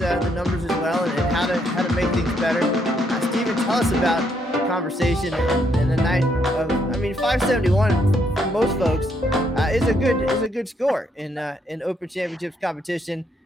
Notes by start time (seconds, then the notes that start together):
Already playing: F3 G3 D4 G4 B4, riser
0.10 D4 G4 B4 F5
0.22 kick, snare, closed hi-hat, tambourine
0.45 kick, snare, closed hi-hat, tambourine
0.69 D4 G4 B4 G5, snare, closed hi-hat, tambourine
0.94 snare, closed hi-hat, tambourine
1.06 snare
1.17 F3 C4 D4 A4 C5 F5, kick, snare, closed hi-hat, tambourine
1.30 snare
1.42 snare, closed hi-hat, tambourine
1.54 snare
1.66 snare, closed hi-hat, tambourine
1.78 snare
1.90 kick, snare, closed hi-hat, tambourine
2.02 F3 D4 A4 C5 D5, snare
2.14 kick, snare, closed hi-hat, tambourine
2.26 snare
2.37 snare, closed hi-hat, tambourine
2.50 snare
2.61 F3 D4 A4 C5 E5, snare, closed hi-hat, tambourine
2.74 snare
2.86 G3 C4 E4 G4 A4 E5, snare, closed hi-hat, tambourine
2.98 snare
3.10 snare, closed hi-hat, tambourine
3.22 snare
3.34 snare, closed hi-hat, tambourine
3.46 snare
3.58 snare, closed hi-hat, tambourine
3.70 snare
3.81 kick, snare, closed hi-hat, tambourine
3.94 C4 G4 A4 E5, snare
4.06 D4 F4 B4 D5, snare, closed hi-hat, tambourine
4.18 snare
4.29 closed hi-hat
4.54 D4 G4 B4 F5
5.01 C2 C3 G3 E4 G4 B4, kick, closed hi-hat, crash, tambourine
5.26 closed hi-hat, tambourine
5.38 D2 B4
5.50 G3 B3 C4 E4 B4, clap, closed hi-hat, tambourine
5.62 C2
5.74 C3 A4, kick, closed hi-hat, tambourine
5.97 C3 G3 C4 E4 B4 E5, kick, closed hi-hat, tambourine
6.10 C3
6.22 B4, closed hi-hat
6.34 C2
6.46 clap, closed hi-hat, tambourine
6.69 F1 G3 B3 C4 E4 B4, closed hi-hat, tambourine
6.94 G1 D3 D4 G4, closed hi-hat, tambourine
7.18 D5, closed hi-hat, tambourine
7.30 A1
7.42 G3 B3 D4 F4 B4, clap, closed hi-hat, tambourine
7.54 G1
7.65 G2, kick, closed hi-hat, tambourine
7.90 G2 G3 B3 D4 F4 B4, kick, closed hi-hat, tambourine
8.02 G2
8.14 B4, kick, closed hi-hat
8.27 G1
8.37 G4, clap, closed hi-hat, tambourine
8.61 E1 G3 B3 D4 F4 G4 B4, closed hi-hat, tambourine
8.86 F1 D3 F3 A3 C4 A4, kick, closed hi-hat
9.10 closed hi-hat, tambourine
9.22 G1 C5
9.33 F3 A3 C4 D4 A4, clap, closed hi-hat, tambourine
9.46 F1
9.57 F2 A4, kick, closed hi-hat, tambourine
9.81 F2 F3 A3 C4 D4 E4, kick, closed hi-hat, tambourine
9.95 F2
10.05 C5, closed hi-hat, tambourine
10.18 F1
10.29 clap, closed hi-hat, tambourine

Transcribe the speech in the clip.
uh, the numbers as well and, and how to how to make things better. Uh, Stephen, tell us about the conversation and, and the night of. I mean, 571 for most folks uh, is a good is a good score in uh, in Open Championships competition.